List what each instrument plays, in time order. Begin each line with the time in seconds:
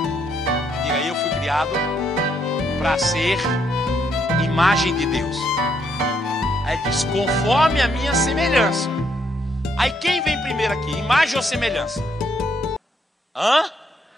0.04 upright bass D2, steel-string acoustic guitar D3, fiddle A5
0.28 fiddle G5
0.46 steel-string acoustic guitar B2, mandolin C4 F#4 D5 A5, fiddle F#5
0.70 fiddle E5
0.89 steel-string acoustic guitar A2, mandolin C4 F#4 D5 A5, fiddle F#5
1.13 fiddle E5
1.31 upright bass G1, steel-string acoustic guitar G2, fiddle D5
1.55 fiddle C5
1.74 steel-string acoustic guitar D3 G3 B3 G4, mandolin B3 G4 D5 G5, fiddle B4
1.97 steel-string acoustic guitar B3 G4, fiddle A4
2.16 steel-string acoustic guitar D3 G3 B3 G4, mandolin B3 G4 D5 G5, fiddle B4
2.41 fiddle C5
2.59 upright bass F1, steel-string acoustic guitar F2, fiddle D5
2.83 fiddle C#5
3.01 upright bass A1, steel-string acoustic guitar A2, mandolin C4 F4 C5 A5, fiddle C5
3.26 fiddle B4
3.44 upright bass B1, steel-string acoustic guitar B2, mandolin C4 F4 C5 A5, fiddle A4
3.68 fiddle B4
3.87 upright bass C2, steel-string acoustic guitar C3, fiddle C5
4.11 fiddle E5
4.29 upright bass B1, steel-string acoustic guitar E3 G3 C4 E4, mandolin C4 E4 C5 G5
4.71 upright bass C2, steel-string acoustic guitar E3 G3 C4 E4, mandolin C4 E4 C5 G5, fiddle G5
4.96 fiddle G#5
5.14 upright bass D2, steel-string acoustic guitar D3, fiddle A5
5.38 fiddle C6
5.57 steel-string acoustic guitar B2, mandolin C4 F#4 D5 A5, fiddle B5
5.81 fiddle D6
5.99 steel-string acoustic guitar A2, mandolin C4 F#4 D5 A5, fiddle C6
6.23 fiddle A5
6.42 upright bass G1, steel-string acoustic guitar G2, fiddle B5
6.66 fiddle A5
6.84 upright bass A1, steel-string acoustic guitar D3 G3 B3 G4, mandolin B3 G4 D5 G5, fiddle G5
7.08 steel-string acoustic guitar B3 G4, fiddle F#5
7.27 upright bass B1, steel-string acoustic guitar D3 G3 B3 G4, mandolin B3 G4 D5 G5, fiddle F5
7.52 fiddle E5
7.70 upright bass C2, steel-string acoustic guitar C3, fiddle D5
7.94 fiddle B4
8.12 steel-string acoustic guitar E3 G3 C4 E4, mandolin C4 E4 C5 G5, fiddle A4
8.37 fiddle C5
8.55 steel-string acoustic guitar E3 G3 C4 E4, mandolin C4 E4 C5 G5
8.79 steel-string acoustic guitar C4 E4
8.98 upright bass C2
9.65 steel-string acoustic guitar F5
9.83 steel-string acoustic guitar E5
10.07 steel-string acoustic guitar G5
10.26 upright bass D2, steel-string acoustic guitar F#5
10.50 steel-string acoustic guitar A4
10.69 steel-string acoustic guitar C5
10.93 steel-string acoustic guitar E5
11.12 steel-string acoustic guitar F#5
11.35 steel-string acoustic guitar E5
11.54 upright bass G1, steel-string acoustic guitar D5
11.78 steel-string acoustic guitar C5
11.96 upright bass A1, steel-string acoustic guitar B4
12.20 steel-string acoustic guitar A4
12.39 upright bass G1, steel-string acoustic guitar B4
12.63 steel-string acoustic guitar A4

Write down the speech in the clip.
Diga, eu fui criado para ser imagem de Deus. Aí ele diz, conforme a minha semelhança. Aí quem vem primeiro aqui? Imagem ou semelhança? Hã?